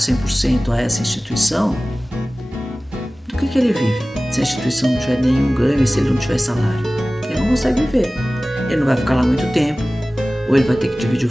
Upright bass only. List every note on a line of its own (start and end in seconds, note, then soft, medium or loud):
0.10 0.75 F#1 medium
0.90 1.25 G#1 medium
1.30 1.65 A1 medium
1.71 2.04 B1 medium
2.11 2.46 B1 medium
2.52 2.87 C#2 medium
2.93 3.27 D#2 medium
3.34 3.98 E2 medium
4.14 4.78 B1 medium
4.95 5.59 C#2 medium
5.75 6.39 G#1 medium
6.55 7.19 A1 medium
7.35 8.00 E1 medium
8.16 8.80 B1 medium
8.97 9.31 C#2 medium
9.37 9.71 B1 medium
9.77 10.41 A1 medium
10.57 11.21 E1 medium